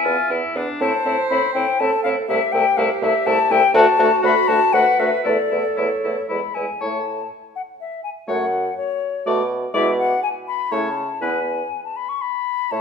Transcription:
0.00 0.53 E5 loud
0.00 0.30 G#5 medium
0.04 0.16 E2 medium
0.04 0.17 B3 medium
0.04 0.32 F4 medium
0.30 0.42 E2 medium
0.30 0.41 B3 medium
0.30 0.58 E4 medium
0.55 0.66 E2 medium
0.55 0.67 B3 medium
0.55 0.81 D4 medium
0.80 0.92 A2 medium
0.80 0.92 C4 medium
0.80 0.93 E4 medium
0.80 1.76 C5 loud
0.80 1.27 A5 medium
1.05 1.17 A2 medium
1.05 1.17 C4 medium
1.05 1.17 E4 medium
1.30 1.42 A2 medium
1.30 1.42 C4 medium
1.30 1.42 E4 medium
1.30 1.54 B5 medium
1.54 1.66 A2 medium
1.54 1.66 C4 medium
1.54 1.66 E4 medium
1.54 1.81 G5 medium
1.80 1.91 A2 medium
1.80 1.91 C4 medium
1.80 1.91 E4 medium
1.80 2.28 A4 medium
1.80 2.03 A5 loud
2.03 2.16 A2 medium
2.03 2.16 C4 medium
2.03 2.16 E4 medium
2.03 2.09 F5 loud
2.28 2.40 C2 medium
2.28 2.40 A3 medium
2.28 2.40 E4 medium
2.28 3.72 G4 medium
2.28 2.54 E5 loud
2.52 2.65 C2 medium
2.52 2.64 A3 medium
2.52 2.65 E4 medium
2.52 2.78 G5 loud
2.77 2.89 C2 medium
2.77 2.88 A3 medium
2.77 2.89 E4 medium
2.77 3.01 F5 loud
3.02 3.13 C2 medium
3.02 3.13 A3 medium
3.02 3.14 E4 medium
3.02 3.28 E5 loud
3.26 3.38 C2 medium
3.26 3.37 A3 medium
3.26 3.38 E4 medium
3.26 3.53 A5 loud
3.50 3.62 C2 medium
3.50 3.61 A3 medium
3.50 3.62 E4 medium
3.50 3.74 G5 loud
3.74 3.86 D2 loud
3.74 3.86 A3 loud
3.74 4.76 F#4 loud
3.74 3.86 F#4 loud
3.74 4.23 A5 loud
3.99 4.10 D2 medium
3.99 4.11 A3 loud
3.99 4.10 F#4 medium
4.23 4.35 D2 loud
4.23 4.35 A3 loud
4.23 4.34 F#4 medium
4.23 4.49 B5 loud
4.48 4.60 D2 medium
4.48 4.60 A3 medium
4.48 4.59 F#4 medium
4.48 4.75 A5 loud
4.73 4.85 D2 medium
4.73 4.85 A3 medium
4.73 4.85 F#4 medium
4.73 5.27 B4 loud
4.73 5.01 F#5 loud
4.99 5.11 D2 medium
4.99 5.11 A3 medium
4.99 5.11 F#4 medium
4.99 5.24 E5 loud
5.24 5.38 E2 medium
5.24 5.37 A3 medium
5.24 5.36 E4 medium
5.24 6.56 A4 medium
5.24 5.78 D5 medium
5.51 5.64 E2 medium
5.51 5.63 A3 medium
5.51 5.63 E4 medium
5.76 5.90 E2 medium
5.76 5.89 A3 medium
5.76 5.88 E4 medium
5.76 6.29 C#5 medium
6.04 6.16 E2 medium
6.04 6.16 A3 medium
6.04 6.15 E4 medium
6.28 6.42 E2 medium
6.28 6.41 G#3 medium
6.28 6.40 E4 medium
6.28 6.56 B5 medium
6.54 6.67 E2 medium
6.54 6.67 G#3 soft
6.54 6.66 E4 soft
6.54 6.82 G#5 medium
6.80 7.23 A2 medium
6.80 6.99 A3 soft
6.80 6.99 E4 soft
6.80 6.98 C#5 medium
6.80 7.28 A5 medium
7.56 7.62 F#5 medium
7.80 8.03 E5 medium
8.04 8.10 G#5 medium
8.28 8.70 F#2 medium
8.28 8.45 A3 medium
8.28 8.45 F#4 medium
8.28 8.45 C#5 medium
8.28 8.77 F#5 medium
8.77 9.25 C#5 medium
9.26 9.67 B2 medium
9.26 9.43 A3 medium
9.26 9.43 F#4 medium
9.26 9.43 D5 medium
9.74 10.15 B2 medium
9.74 9.91 G#3 medium
9.74 9.91 E4 medium
9.74 9.91 D5 medium
9.74 9.97 E5 medium
9.99 10.23 F#5 medium
10.23 10.29 G#5 medium
10.48 10.74 B5 medium
10.72 11.13 C#3 medium
10.72 10.89 A3 medium
10.72 10.89 E4 medium
10.72 10.89 C#5 medium
10.72 11.23 A5 medium
11.21 11.63 E2 medium
11.21 11.40 B3 medium
11.21 11.39 E4 medium
11.21 11.39 B4 medium
11.21 11.84 G#5 medium
11.85 11.98 A5 medium
11.97 12.10 B5 medium
12.09 12.23 C#6 medium
12.21 12.73 B5 medium
12.71 12.81 A2 medium
12.71 12.81 A3 medium
12.71 12.81 E4 medium
12.71 12.81 C#5 medium
12.71 12.81 A5 medium

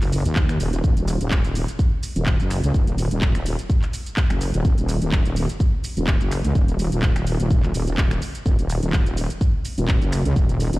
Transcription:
0.01 0.23 F#1 loud
0.01 clap soft
0.01 open hi-hat medium
0.01 shaker soft
0.12 open hi-hat loud
0.12 shaker medium
0.25 0.34 D#2 medium
0.25 closed hi-hat medium
0.25 shaker soft
0.36 0.58 D#2 medium
0.36 kick loud
0.36 clap loud
0.36 shaker soft
0.49 finger snap medium
0.49 closed hi-hat soft
0.49 shaker soft
0.60 0.82 D#1 medium
0.60 open hi-hat loud
0.60 shaker medium
0.73 closed hi-hat medium
0.73 shaker soft
0.84 0.95 D#1 loud
0.84 kick loud
0.84 shaker soft
0.97 1.19 D#1 loud
0.97 closed hi-hat medium
0.97 shaker soft
1.08 open hi-hat loud
1.08 shaker medium
1.21 1.42 D#1 medium
1.21 closed hi-hat medium
1.21 shaker soft
1.31 kick loud
1.31 clap loud
1.31 shaker soft
1.44 1.66 D#1 medium
1.44 closed hi-hat medium
1.44 shaker soft
1.55 open hi-hat loud
1.55 shaker medium
1.68 closed hi-hat medium
1.68 shaker soft
1.79 kick loud
1.79 shaker soft
2.03 open hi-hat loud
2.03 shaker medium
2.16 2.38 D#1 loud
2.16 closed hi-hat medium
2.16 shaker soft
2.26 kick loud
2.26 clap loud
2.26 shaker soft
2.40 2.61 F#1 loud
2.40 closed hi-hat soft
2.40 shaker soft
2.50 finger snap medium
2.50 open hi-hat loud
2.50 shaker medium
2.64 2.73 C#2 loud
2.64 closed hi-hat medium
2.64 shaker soft
2.74 3.09 D#1 medium
2.74 kick loud
2.74 shaker soft
2.87 closed hi-hat medium
2.87 shaker soft
2.98 open hi-hat loud
2.98 shaker medium
3.11 3.33 D#1 medium
3.11 closed hi-hat medium
3.11 shaker soft
3.21 kick loud
3.21 clap loud
3.21 shaker soft
3.35 3.57 D#1 medium
3.35 finger snap medium
3.35 closed hi-hat medium
3.35 shaker soft
3.46 open hi-hat loud
3.46 shaker medium
3.59 closed hi-hat medium
3.59 shaker soft
3.70 kick loud
3.70 shaker soft
3.82 clap soft
3.82 shaker soft
3.93 open hi-hat loud
3.93 shaker medium
4.06 closed hi-hat medium
4.06 shaker soft
4.17 kick loud
4.17 clap loud
4.17 shaker soft
4.30 4.52 F#1 medium
4.30 finger snap medium
4.30 closed hi-hat soft
4.30 shaker soft
4.41 open hi-hat loud
4.41 shaker medium
4.54 4.63 D#1 medium
4.54 closed hi-hat medium
4.54 shaker soft
4.65 4.76 D#1 loud
4.65 kick loud
4.65 shaker soft
4.78 5.00 D#1 loud
4.78 closed hi-hat medium
4.78 shaker soft
4.89 open hi-hat loud
4.89 shaker medium
5.02 5.23 D#1 loud
5.02 closed hi-hat medium
5.02 shaker soft
5.12 kick loud
5.12 clap loud
5.12 shaker soft
5.25 5.47 D#1 loud
5.25 closed hi-hat soft
5.25 shaker soft
5.36 open hi-hat loud
5.36 shaker medium
5.49 closed hi-hat medium
5.49 shaker soft
5.60 kick loud
5.60 shaker soft
5.84 open hi-hat loud
5.84 shaker medium
5.97 6.19 D#1 loud
5.97 closed hi-hat medium
5.97 shaker soft
6.07 kick loud
6.07 clap loud
6.07 shaker soft
6.21 6.42 F#1 medium
6.21 closed hi-hat soft
6.21 shaker soft
6.31 finger snap medium
6.31 open hi-hat loud
6.31 shaker medium
6.45 6.54 C#2 medium
6.45 closed hi-hat medium
6.45 shaker soft
6.55 6.90 D#1 loud
6.55 kick loud
6.55 shaker soft
6.68 closed hi-hat soft
6.68 shaker soft
6.79 open hi-hat loud
6.79 shaker medium
6.92 7.14 D#1 medium
6.92 closed hi-hat medium
6.92 shaker soft
7.02 kick loud
7.02 clap loud
7.02 shaker soft
7.16 7.38 D#1 medium
7.16 finger snap medium
7.16 closed hi-hat medium
7.16 shaker soft
7.27 open hi-hat loud
7.27 shaker medium
7.40 7.61 D#1 loud
7.40 closed hi-hat medium
7.40 shaker soft
7.51 kick loud
7.51 shaker soft
7.63 7.73 D#1 loud
7.63 clap soft
7.63 shaker soft
7.74 8.20 D#1 loud
7.74 open hi-hat loud
7.74 shaker medium
7.87 closed hi-hat medium
7.87 shaker soft
7.98 kick loud
7.98 clap loud
7.98 shaker soft
8.11 finger snap medium
8.11 closed hi-hat soft
8.11 shaker soft
8.22 open hi-hat loud
8.22 shaker medium
8.35 closed hi-hat medium
8.35 shaker soft
8.46 8.57 D#1 loud
8.46 kick loud
8.46 shaker soft
8.59 8.81 D#1 loud
8.59 closed hi-hat medium
8.59 shaker soft
8.70 open hi-hat loud
8.70 shaker medium
8.83 9.04 D#1 loud
8.83 closed hi-hat medium
8.83 shaker soft
8.93 kick loud
8.93 clap loud
8.93 shaker soft
9.06 9.28 D#1 loud
9.06 closed hi-hat medium
9.06 shaker soft
9.17 open hi-hat loud
9.17 shaker medium
9.30 closed hi-hat medium
9.30 shaker soft
9.41 kick loud
9.41 shaker soft
9.65 open hi-hat loud
9.65 shaker medium
9.78 10.00 D#1 loud
9.78 closed hi-hat medium
9.78 shaker soft
9.88 kick loud
9.88 clap loud
9.88 shaker soft
10.02 10.23 F#1 loud
10.02 closed hi-hat soft
10.02 shaker soft
10.12 finger snap medium
10.12 open hi-hat loud
10.12 shaker medium
10.25 10.34 C#2 loud
10.25 closed hi-hat medium
10.25 shaker soft
10.36 10.71 D#1 medium
10.36 kick loud
10.36 shaker medium
10.49 closed hi-hat medium
10.49 shaker soft
10.60 open hi-hat loud
10.60 shaker medium
10.73 10.79 D#1 loud
10.73 closed hi-hat medium
10.73 shaker soft

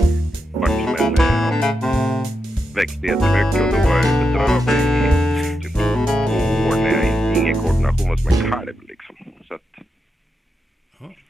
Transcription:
0.02 0.32 D#2 medium
0.02 kick soft
0.02 open hi-hat soft
0.33 0.63 D#2 medium
0.33 closed hi-hat soft
0.54 0.65 F#3 medium
0.54 0.65 A3 medium
0.54 0.66 B3 medium
0.54 0.66 C#4 medium
0.65 1.13 D2 medium
0.65 0.85 A2 medium
0.65 0.84 F#3 medium
0.65 kick soft
0.65 open hi-hat soft
0.86 0.92 B2 medium
0.86 0.92 G#3 medium
0.97 1.07 C#3 medium
0.97 1.16 F#3 medium
0.97 1.08 A3 medium
0.97 1.16 A3 medium
0.97 1.16 B3 medium
0.97 1.16 E4 medium
0.97 closed hi-hat medium
1.16 1.29 C#2 medium
1.16 1.48 E3 loud
1.16 1.47 B3 medium
1.16 kick medium
1.16 ride medium
1.29 1.90 A2 medium
1.50 1.61 D3 medium
1.50 1.61 B3 medium
1.61 1.71 C#3 medium
1.61 1.71 A3 medium
1.61 closed hi-hat soft
1.81 2.23 C3 medium
1.81 2.23 A3 medium
1.81 open hi-hat soft
1.93 2.54 A2 medium
1.93 kick soft
1.93 open hi-hat soft
2.24 closed hi-hat medium
2.44 open hi-hat soft
2.56 3.04 D2 medium
2.56 kick soft
2.56 open hi-hat soft
2.88 closed hi-hat medium
3.07 3.19 A3 medium
3.07 3.19 B3 medium
3.07 3.19 C#4 medium
3.07 3.20 F#4 medium
3.07 muted upright bass stroke soft
3.07 open hi-hat soft
3.20 3.68 G1 medium
3.20 3.51 E3 medium
3.20 3.50 C#4 medium
3.20 kick soft
3.20 open hi-hat soft
3.52 3.71 F#3 medium
3.52 3.69 A3 medium
3.52 3.70 B3 medium
3.52 3.70 C#4 medium
3.52 3.70 D4 medium
3.52 3.70 F#4 medium
3.52 closed hi-hat medium
3.71 3.83 F#1 medium
3.71 3.87 G3 medium
3.71 3.85 E4 medium
3.71 open hi-hat soft
3.83 4.44 B1 medium
3.83 4.03 E3 loud
3.83 4.03 C#4 medium
3.83 kick soft
3.83 open hi-hat soft
4.02 4.37 D3 medium
4.02 4.36 B3 medium
4.02 snare medium
4.02 ride medium
4.34 4.47 C#3 medium
4.34 4.46 A3 medium
4.47 5.08 B1 medium
4.47 4.56 B2 medium
4.47 4.56 F#3 medium
4.47 kick soft
4.47 open hi-hat soft
4.58 snare soft
4.66 5.59 D3 medium
4.66 4.79 A3 medium
4.66 5.08 B3 medium
4.66 4.79 C#4 medium
4.66 4.79 D4 medium
4.66 4.79 F#4 medium
4.66 snare soft
4.79 closed hi-hat soft
5.00 5.10 G#3 medium
5.00 5.11 C4 medium
5.00 5.11 D4 medium
5.00 5.11 A#4 medium
5.11 5.72 E2 medium
5.11 kick soft
5.11 open hi-hat soft
5.43 closed hi-hat soft
5.63 open hi-hat soft
5.75 6.35 A1 medium
5.75 5.97 G#2 medium
5.75 5.97 E3 medium
5.75 kick soft
5.75 open hi-hat soft
5.95 6.06 B2 medium
5.95 6.07 G#3 medium
6.07 6.29 C#3 medium
6.07 6.30 A3 medium
6.07 closed hi-hat medium
6.26 7.98 A2 medium
6.26 7.99 E3 medium
6.26 open hi-hat soft
6.39 6.86 E1 medium
6.39 kick soft
6.39 open hi-hat soft
6.71 closed hi-hat soft
6.90 7.01 G#3 medium
6.90 7.01 B3 medium
6.90 7.02 C#4 medium
6.90 7.02 E4 medium
6.90 muted upright bass stroke soft
6.90 open hi-hat soft
7.02 7.63 A1 medium
7.02 kick soft
7.02 open hi-hat soft
7.34 7.52 G#3 medium
7.34 7.52 B3 medium
7.34 7.52 C#4 medium
7.34 7.52 E4 medium
7.34 closed hi-hat medium
7.54 open hi-hat soft
7.66 8.26 E1 medium
7.66 kick soft
7.66 open hi-hat soft
7.98 closed hi-hat medium
8.17 open hi-hat soft
8.29 8.48 A1 medium
8.29 8.48 A3 medium
8.29 8.48 B3 medium
8.29 8.48 C#4 medium
8.29 8.48 E4 medium
8.29 8.48 G#4 medium
8.29 kick medium
8.29 snare medium
8.29 crash medium

